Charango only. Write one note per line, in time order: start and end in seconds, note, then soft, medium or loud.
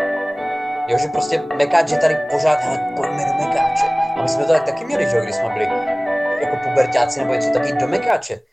0.00 0.17 B4 medium
0.00 0.16 D5 medium
0.00 0.18 G5 soft
0.00 0.15 B5 medium
0.17 0.37 B4 soft
0.17 0.37 D5 soft
0.17 0.36 B5 soft
0.37 0.74 A4 medium
0.37 0.74 D5 medium
0.37 0.75 F#5 medium
0.75 0.94 A4 soft
0.75 0.94 D5 soft
0.75 0.92 F#5 medium
0.94 1.13 D5 soft
0.94 1.13 F#5 soft
1.14 1.50 A4 medium
1.14 1.51 D5 medium
1.14 1.51 F#5 medium
1.51 1.70 A4 medium
1.51 1.71 D5 medium
1.51 1.69 F#5 medium
1.70 1.89 D5 soft
1.70 1.89 F#5 soft
1.90 2.27 B4 medium
1.90 2.28 D5 medium
1.90 2.28 F#5 medium
2.28 2.47 B4 soft
2.28 2.47 D5 soft
2.28 2.46 F#5 medium
2.47 2.66 D5 soft
2.47 2.66 F#5 soft
2.66 3.02 B4 medium
2.66 3.04 D5 medium
2.66 3.04 F#5 medium
3.04 3.22 B4 soft
3.04 3.23 D5 medium
3.04 3.22 F#5 medium
3.23 3.41 D5 soft
3.23 3.41 F#5 soft
3.41 3.79 E4 medium
3.41 3.79 G4 medium
3.41 3.79 E5 medium
3.41 3.78 G5 medium
3.41 3.79 B5 medium
3.79 3.98 E4 soft
3.79 3.97 E5 medium
3.79 3.98 G5 soft
3.79 3.97 B5 medium
3.98 4.15 E4 soft
3.98 4.16 E5 soft
3.98 4.16 B5 soft
4.16 4.54 E4 medium
4.16 4.54 G4 medium
4.16 4.55 E5 medium
4.16 4.54 G5 medium
4.16 4.55 B5 medium
4.55 4.74 E4 medium
4.55 4.74 E5 medium
4.55 4.74 G5 medium
4.55 4.73 B5 medium
4.74 4.94 E4 soft
4.74 4.93 E5 soft
4.74 4.93 B5 soft
4.94 5.31 G4 medium
4.94 5.30 B4 medium
4.94 5.31 D5 medium
4.94 5.30 G5 medium
4.94 5.32 B5 medium
5.31 5.50 B4 medium
5.31 5.50 D5 medium
5.31 5.50 G5 soft
5.31 5.50 B5 medium
5.51 5.68 B4 soft
5.51 5.69 D5 soft
5.51 5.69 B5 soft
5.69 6.06 G4 medium
5.69 6.05 B4 medium
5.69 6.06 D5 medium
5.69 6.05 G5 medium
5.69 6.07 B5 medium
6.06 6.25 B4 medium
6.06 6.25 D5 medium
6.06 6.25 G5 medium
6.06 6.24 B5 medium
6.26 6.45 B4 soft
6.26 6.42 D5 soft
6.26 6.43 B5 soft
6.43 6.80 A4 medium
6.43 6.81 D5 medium
6.43 6.81 F#5 medium
6.81 7.00 A4 soft
6.81 7.00 D5 soft
6.81 6.99 F#5 medium
7.00 7.18 D5 soft
7.00 7.19 F#5 soft
7.19 7.55 A4 medium
7.19 7.55 D5 medium
7.19 7.56 F#5 medium
7.56 7.75 A4 soft
7.56 7.76 D5 medium
7.56 7.74 F#5 medium
7.75 7.92 D5 soft
7.75 7.93 F#5 soft
7.93 8.10 B4 medium
7.93 8.10 D5 medium
7.93 8.10 F#5 medium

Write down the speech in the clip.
Jo, že prostě Mekáč je tady pořád, hele, pojďme do Mekáče. A my jsme to tak taky měli, že jo, když jsme byli jako pubertáci nebo něco, tak jít do Mekáče.